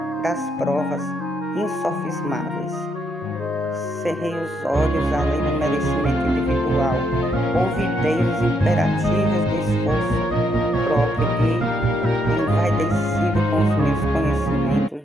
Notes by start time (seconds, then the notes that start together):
Already playing: C#3 G#3 D#4 F4 G#4 C#5 F5
0.12 C5
0.33 C4 G#5
0.58 C#3
0.62 F#3
0.67 C#4
0.72 A#4
0.76 C#4 A#4
0.98 C#5
1.20 D#4 C5 G#5
1.41 A#4
1.62 F4 C#5
1.88 D#3
1.92 F#3
1.97 D#4
2.01 A#4 F#5
2.06 D#4 C5
2.28 A#4
2.48 F4 A#4 F5
2.73 D#5
2.94 F#4 C#5
3.21 G#2
3.25 G#3
3.30 D#4
3.34 C5
3.39 G#4 C5 D#5
3.85 F#4
4.28 G#4 A#4
4.62 C5
4.73 C#2 C#3 F3 G#3 C#4 F4 G#4 C#5
4.95 C#2 C#3 G#3 C#4 F4 G#4
5.16 C#2 C#3 G#3 F4 G#4 D#5
5.39 C#2 C#3 G#3 F4 G#4
5.58 C#2 C#3 F3 G#3 C#4 F4 G#4 C#5 G#5
5.82 C#2 C#3 G#3 F4 G#4
6.02 C2 C3 F3 A3 C4 F4 A4 F5
6.25 C2 C3 C4 F4 A4
6.46 C2 C3 F3 A3 C4 F4 A4 C5
6.68 C2 C3 C4 F4 A4
6.89 C2 C3 F3 A3 C4 F4 A4 C5 A5
7.11 C2 C3 C4 F4 A4 C5
7.21 D#5
7.31 A#1 A#2 F3 A#3 C#4 A#4 F5
7.54 A#1 A#2 F3 C#4 A#4
7.74 A#1 A#2 C#4 A#4 F#5
7.96 A#1 A#2 C#4 A#4
8.17 A#1 A#2 F3 A#3 C#4 A#4 C#5 F5
8.21 C#4
8.38 A#1 A#2 C#4 A#4
8.59 G#1 G#2 D#3 G#3 C4 D#4 C5 G#5
8.82 G#1 G#2 D#3 G#3 D#4 C5
9.02 G#1 G#2 D#3 G#3 C4 D#4 C5 D#5
9.23 G#1 G#2 G#3 D#4 C5
9.45 G#1 G#2 G#3 D#4 C5 D#5
9.66 G#1 G#2 G#3 D#4 G#4 C5
9.88 A#1 A#2 F3 A#3 F4 A#4 C#5
10.10 A#1 A#2 F3 A#3 A#4
10.30 A#1 A#2 F3 A#3 C#4 A#4 D#5
10.52 A#1 A#2 F3 A#3 A#4
10.73 A#1 A#2 F3 A#3 A#4 C#5
10.95 A#1 A#2 F3 A#3 F4 A#4
11.15 A#1 A#2 G3 A#3 D#4 A#4 D#5
11.19 G3
11.39 A#1 A#2 G3 A#3 A#4
11.59 A#1 A#2 G3 A#3 G4 A#4 F5
11.82 A#1 A#2 G3 A#3 A#4
12.02 A#1 A#2 G3 A#3 A#4 G5
12.25 A#1 A#2 G3 A#3 G4 A#4
12.35 C#5
12.45 G#1 G#2 G#3 C#4 F4 G#4 D#5
12.69 G#1 G#2 F3 G#3 C#4 F4
12.88 G#1 G#2 G#3 C#4 F4 F5
13.12 G#1 G#2 G#3 C#4 F4 G#4
13.33 G#1 G#2 F#3 G#3 D#4 F#4 C5
13.55 G#1 G#2 G#3 D#4 F#4
13.66 D#5
13.77 C#2 C#3 F3 G#3 C#4 F4 C#5
14.01 C#2 C#3 G#3 C#4 F4
14.23 C#2 C#3 G#3 C#4 F4
14.46 C#2 C#3 A#3 C#4 F4 C#5
14.69 C#2 C#3 G#3 C4 C#4 F4 F5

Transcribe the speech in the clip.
das provas insofismáveis. Cerrei os olhos além do merecimento individual ouvidei os imperativos do esforço próprio e, envaidecido com os meus conhecimentos